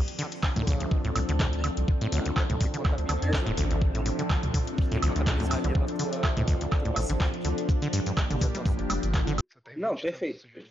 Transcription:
Already playing: analog synth pad F3 C4 D4 A4, ambient pad D4
0.08 closed hi-hat
0.19 acid bass D3, ambient pad E5, open hi-hat
0.32 closed hi-hat
0.43 kick, clap, high woodblock
0.49 ambient pad A4
0.56 sub bass D2, acid bass A2, closed hi-hat, mid tom
0.67 acid bass D2, kick, mid tom, open hi-hat
0.80 acid bass D2, closed hi-hat
0.91 kick
1.05 sub bass D2, acid bass A2, closed hi-hat
1.16 sub bass C2, acid bass A2, open hi-hat, high woodblock
1.29 sub bass D2, acid bass D3, closed hi-hat
1.40 acid bass D2, kick, clap, mid tom, open hi-hat
1.53 closed hi-hat
1.64 acid bass D3, open hi-hat, high woodblock
1.77 sub bass C2, closed hi-hat
1.88 kick
2.01 acid bass A2, closed hi-hat
2.12 acid bass D2, open hi-hat
2.26 acid bass D2, closed hi-hat
2.36 kick, clap, high woodblock
2.50 sub bass D2, acid bass A2, closed hi-hat, mid tom
2.61 acid bass A2, kick, open hi-hat
2.74 acid bass D3, closed hi-hat
2.85 acid bass D2, kick, clap, high woodblock
2.98 sub bass D2, closed hi-hat
3.09 sub bass D2, acid bass D3, open hi-hat, high woodblock
3.22 sub bass F2, closed hi-hat
3.33 kick, clap
3.46 sub bass D1, acid bass A2, closed hi-hat
3.57 sub bass A1, acid bass D2, open hi-hat
3.71 acid bass D2, closed hi-hat
3.82 kick
3.95 acid bass A2, closed hi-hat
4.06 acid bass A2, open hi-hat
4.19 acid bass D3, closed hi-hat
4.30 acid bass D2, kick, clap, high woodblock
4.43 sub bass D2, closed hi-hat, mid tom
4.54 acid bass D3, kick, mid tom, open hi-hat
4.67 closed hi-hat
4.78 kick
4.92 sub bass D2, acid bass A2, closed hi-hat
5.02 sub bass C2, acid bass D2, open hi-hat, high woodblock
5.16 sub bass D2, acid bass D2, closed hi-hat
5.27 kick, clap, mid tom, open hi-hat
5.40 acid bass A2, closed hi-hat
5.51 acid bass A2, open hi-hat, high woodblock
5.64 sub bass C2, acid bass D3, closed hi-hat
5.75 acid bass D2, kick
5.88 closed hi-hat
5.99 acid bass D3, open hi-hat
6.13 closed hi-hat
6.24 kick, clap, high woodblock
6.37 sub bass D2, acid bass A2, closed hi-hat, mid tom
6.48 acid bass D2, kick, open hi-hat
6.61 acid bass D2, closed hi-hat
6.72 kick, clap, high woodblock
6.85 sub bass D2, acid bass A2, closed hi-hat
6.96 sub bass A1, acid bass A2, open hi-hat, high woodblock
7.09 sub bass A1, acid bass D3, closed hi-hat
7.20 acid bass D2, kick, clap
7.34 closed hi-hat
7.45 sub bass D2, acid bass D3, open hi-hat
7.58 closed hi-hat
7.69 analog synth pad A#3 G4, ambient pad G4, kick, shaker
7.82 acid bass D3, ambient pad D5, closed hi-hat, shaker
7.93 acid bass G2, open hi-hat, shaker
8.06 acid bass G2, closed hi-hat, shaker
8.17 kick, clap, high woodblock, shaker
8.30 sub bass G1, acid bass D3, closed hi-hat, mid tom, shaker
8.41 acid bass D3, kick, mid tom, open hi-hat, shaker
8.55 acid bass G3, closed hi-hat, shaker
8.65 acid bass G2, ambient pad A5, kick, shaker
8.79 sub bass G1, closed hi-hat
8.90 sub bass F1, acid bass G3, open hi-hat, high woodblock, shaker
9.03 sub bass G1, closed hi-hat, shaker
9.14 kick, clap, mid tom, open hi-hat, shaker
9.27 acid bass D3, closed hi-hat, shaker

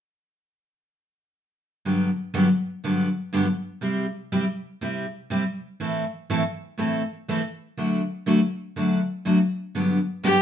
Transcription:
1.85 steel-string acoustic guitar G2 D3 F#3 B3 D4 G4
2.34 steel-string acoustic guitar G2 D3 F#3 B3 D4 G4
2.84 steel-string acoustic guitar G2 D3 F#3 B3 D4 G4
3.33 steel-string acoustic guitar G2 D3 F#3 B3 D4 G4
3.81 steel-string acoustic guitar C3 G3 C4 E4 G4
4.32 steel-string acoustic guitar C3 G3 C4 E4 G4
4.81 steel-string acoustic guitar C3 G3 C4 E4 G4
5.30 steel-string acoustic guitar C3 G3 C4 E4 G4
5.80 steel-string acoustic guitar A2 E3 A3 C4 E4 A4
6.30 steel-string acoustic guitar A2 E3 A3 C4 E4 A4
6.78 steel-string acoustic guitar A2 E3 A3 C4 E4 A4
7.28 steel-string acoustic guitar A2 E3 A3 C4 E4 A4
7.77 steel-string acoustic guitar D3 F#3 A3 D4 F#4
8.26 steel-string acoustic guitar D3 F#3 A3 D4 F#4
8.76 steel-string acoustic guitar D3 F#3 A3 D4 F#4
9.25 steel-string acoustic guitar D3 F#3 A3 D4 F#4
9.75 steel-string acoustic guitar G2 D3 F#3 B3 D4 G4
10.23 steel-string acoustic guitar G2 D3 F#3 B3 D4 G4, fiddle G4

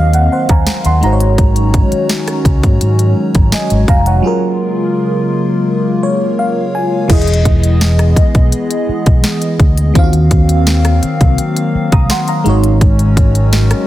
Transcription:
Already playing: fingered electric bass D#2, fm electric piano D#3 C4 F#4 D#5 F5, analog synth pad D#3 F#3 A#3 C4 F5
0.13 fm electric piano F#5, closed hi-hat
0.32 fm electric piano C5 F#5
0.49 fingered electric bass D#2, fm electric piano F5 G#5 A#5, kick, closed hi-hat
0.67 fm electric piano A#5, snare, closed hi-hat
0.85 fingered electric bass D#2, fm electric piano F#5 C6, closed hi-hat
1.01 fingered electric bass G#1, analog synth pad F#3 G#3 C#4 F#4, fm electric piano G#3 D#4 F#4 A#5, closed hi-hat
1.06 fm electric piano C5
1.13 fm electric piano C#5
1.20 closed hi-hat
1.38 kick, closed hi-hat
1.56 closed hi-hat
1.74 kick, closed hi-hat
1.92 muted fingered electric bass stroke, closed hi-hat
2.09 snare, closed hi-hat
2.28 cross-stick, closed hi-hat
2.45 fingered electric bass C#2, kick, closed hi-hat
2.63 fingered electric bass G#2, kick, closed hi-hat
2.81 fingered electric bass G#2, closed hi-hat
2.99 closed hi-hat
3.35 fingered electric bass G#1, kick, closed hi-hat
3.52 fm electric piano D#5 G#5, snare, closed hi-hat
3.70 fingered electric bass G#1, closed hi-hat
3.88 fingered electric bass F1, fm electric piano F5 A#5, kick, closed hi-hat
4.06 fm electric piano C#5 F#5, closed hi-hat
4.22 analog synth pad C#3 G#3 A#3 F4, fm electric piano F#3 F4 G#4
4.27 fm electric piano A#4
6.03 fm electric piano C#5
6.39 fm electric piano F5
6.75 fm electric piano G#5
7.08 fingered electric bass E1, fm electric piano E3 E4 G#4, analog synth pad E3 G#3 B3 G#4 D#5, kick, closed hi-hat, crash
7.13 fm electric piano D#5
7.22 closed hi-hat
7.27 closed hi-hat
7.34 closed hi-hat
7.45 kick, closed hi-hat
7.63 closed hi-hat
7.81 snare, closed hi-hat
7.99 cross-stick, closed hi-hat
8.16 muted fingered electric bass stroke, kick, closed hi-hat
8.35 fingered electric bass B1, kick, closed hi-hat
8.52 closed hi-hat
8.71 closed hi-hat
8.89 muted fingered electric bass stroke
9.06 fingered electric bass B1, kick, closed hi-hat
9.24 snare, closed hi-hat
9.42 closed hi-hat
9.60 fingered electric bass D2, kick, closed hi-hat
9.78 closed hi-hat
9.94 fingered electric bass D#2, fm electric piano D#3 C4 F4, analog synth pad D#3 F#3 A#3 C4 F5, kick, closed hi-hat
9.99 fm electric piano F5
10.04 fm electric piano F#4
10.13 closed hi-hat
10.31 kick, closed hi-hat
10.49 closed hi-hat
10.67 snare, closed hi-hat
10.85 cross-stick, closed hi-hat
11.03 muted fingered electric bass stroke, closed hi-hat
11.21 fingered electric bass C2, kick, closed hi-hat
11.38 closed hi-hat
11.56 closed hi-hat
11.75 muted fingered electric bass stroke
11.92 fingered electric bass C2, fm electric piano A#5 D#6, kick, closed hi-hat
12.10 fm electric piano F#5 C6, snare, closed hi-hat
12.28 fm electric piano F5 A#5, closed hi-hat
12.44 fingered electric bass G#1, fm electric piano G#3 D#4 F#4, analog synth pad G#3 C#4 F#4, closed hi-hat
12.49 fm electric piano C#5
12.64 closed hi-hat
12.81 kick, closed hi-hat
12.99 closed hi-hat
13.17 kick, closed hi-hat
13.35 closed hi-hat
13.53 snare, closed hi-hat
13.71 cross-stick, closed hi-hat

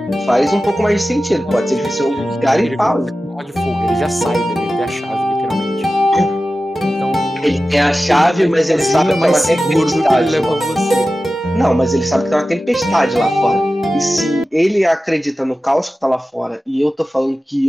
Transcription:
0.07 nylon-string guitar G3 A#3 D4
0.12 twelve-string acoustic guitar G4
0.47 twelve-string acoustic guitar A4
0.64 twelve-string acoustic guitar A#4
0.76 nylon-string guitar F2
1.47 nylon-string guitar G3 A#3 D4, twelve-string acoustic guitar A4
1.85 twelve-string acoustic guitar A#4
2.17 nylon-string guitar A#2
2.87 nylon-string guitar F3 A#3 D4
3.54 nylon-string guitar F2, twelve-string acoustic guitar G4
3.88 twelve-string acoustic guitar F4
4.05 twelve-string acoustic guitar F4
4.21 nylon-string guitar F3 A#3 D4, twelve-string acoustic guitar A#4
4.26 twelve-string acoustic guitar A4
4.34 twelve-string acoustic guitar A#4
4.56 twelve-string acoustic guitar G4
4.69 twelve-string acoustic guitar F4
4.86 nylon-string guitar C3, twelve-string acoustic guitar G4
5.50 nylon-string guitar G3 C4 D#4, twelve-string acoustic guitar A4
5.84 twelve-string acoustic guitar G4
6.15 nylon-string guitar G2
6.76 twelve-string acoustic guitar A4
6.81 nylon-string guitar G3 C4 D#4, twelve-string acoustic guitar G4
7.14 twelve-string acoustic guitar A4
7.47 nylon-string guitar F2
8.11 nylon-string guitar F3 A3 D#4
8.80 nylon-string guitar C3, twelve-string acoustic guitar G4
8.94 twelve-string acoustic guitar A4
9.11 twelve-string acoustic guitar D5
9.28 twelve-string acoustic guitar C5
9.44 nylon-string guitar F3 A3 D#4, twelve-string acoustic guitar A4
9.58 twelve-string acoustic guitar A#4
9.75 twelve-string acoustic guitar A4
9.92 twelve-string acoustic guitar G4
10.10 nylon-string guitar A#2, twelve-string acoustic guitar F4
10.26 twelve-string acoustic guitar G4
10.43 twelve-string acoustic guitar A4
10.61 twelve-string acoustic guitar A#4
10.76 nylon-string guitar G3 A#3 D4, twelve-string acoustic guitar G4
10.90 twelve-string acoustic guitar A#4
11.06 twelve-string acoustic guitar A4
11.25 twelve-string acoustic guitar A#4
11.43 nylon-string guitar F2
12.13 nylon-string guitar G3 A#3 D4
12.74 twelve-string acoustic guitar C5
12.82 nylon-string guitar G2, twelve-string acoustic guitar A#4
13.16 nylon-string guitar D3, twelve-string acoustic guitar G4
13.51 nylon-string guitar G3
13.83 nylon-string guitar D3, twelve-string acoustic guitar F4
14.18 nylon-string guitar A#3, twelve-string acoustic guitar E4

